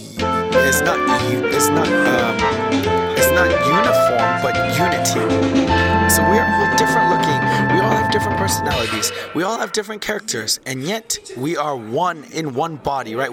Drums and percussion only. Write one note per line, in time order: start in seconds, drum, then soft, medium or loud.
0.19 ride medium
0.52 hi-hat pedal medium
0.52 ride medium
0.73 ride soft
0.86 ride medium
1.06 snare soft
1.19 hi-hat pedal medium
1.19 ride medium
1.52 ride medium
1.85 hi-hat pedal medium
1.85 ride medium
2.05 ride soft
2.18 ride medium
2.39 kick medium
2.39 ride medium
2.51 hi-hat pedal soft
2.72 snare medium
2.72 ride soft
2.83 ride medium
3.17 hi-hat pedal medium
3.17 ride medium
3.38 ride soft
3.50 ride medium
3.84 hi-hat pedal soft
3.84 ride medium
4.06 ride soft
4.19 ride medium
4.54 hi-hat pedal medium
4.54 ride medium
4.78 ride soft
4.92 ride medium
5.29 snare soft
5.29 hi-hat pedal medium
5.41 snare medium
5.54 snare medium
5.67 kick loud
5.67 crash medium
5.93 high tom soft
6.00 high tom soft
6.07 high tom soft
6.20 high tom soft
6.33 high tom medium
6.40 high tom soft
6.47 high tom medium
6.60 mid tom soft
6.72 mid tom medium
6.79 mid tom medium
6.88 mid tom medium
7.01 mid tom medium
7.12 mid tom medium
7.19 mid tom medium
7.29 mid tom medium
7.42 mid tom medium
7.52 mid tom medium
7.59 mid tom medium
7.69 mid tom medium
7.82 mid tom medium
7.91 mid tom medium
7.99 floor tom medium
8.10 floor tom medium
8.21 floor tom medium
8.31 floor tom medium
8.37 floor tom medium
8.49 floor tom medium
8.71 kick loud
8.71 crash medium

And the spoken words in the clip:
is not is not um, is not uniform, but unity. So we are all different looking. We all have different personalities. We all have different characters, and yet we are one in one body, right?